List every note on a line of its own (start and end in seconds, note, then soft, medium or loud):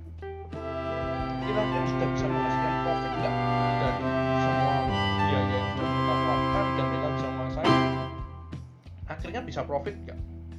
0.54 3.11 C3 soft
0.54 1.38 E4 soft
0.54 1.39 G4 soft
0.54 1.15 E5 medium
1.13 1.44 G5 medium
1.42 2.31 F4 medium
1.42 2.27 G4 soft
1.42 1.71 B5 medium
1.72 1.80 A5 medium
2.01 2.09 G5 medium
2.29 3.17 E4 medium
2.29 3.13 G4 medium
2.29 2.85 A5 medium
2.86 3.16 G5 medium
3.15 4.00 B2 medium
3.15 4.01 D4 medium
3.15 4.00 G4 medium
3.15 4.01 F5 medium
4.01 4.91 C3 medium
4.01 4.86 C4 medium
4.01 4.86 G4 medium
4.01 4.62 E5 medium
4.60 4.90 G5 medium
4.89 5.79 G2 medium
4.89 5.81 D4 medium
4.89 5.78 G4 medium
4.89 5.18 B5 loud
5.19 5.27 A5 medium
5.49 5.79 B5 medium
5.80 7.40 C3 medium
5.80 7.44 E4 medium
5.80 7.40 G4 medium
5.80 7.31 C6 medium
7.64 7.98 C3 medium
7.64 7.98 E4 medium
7.64 7.98 G4 medium
7.64 7.98 C6 medium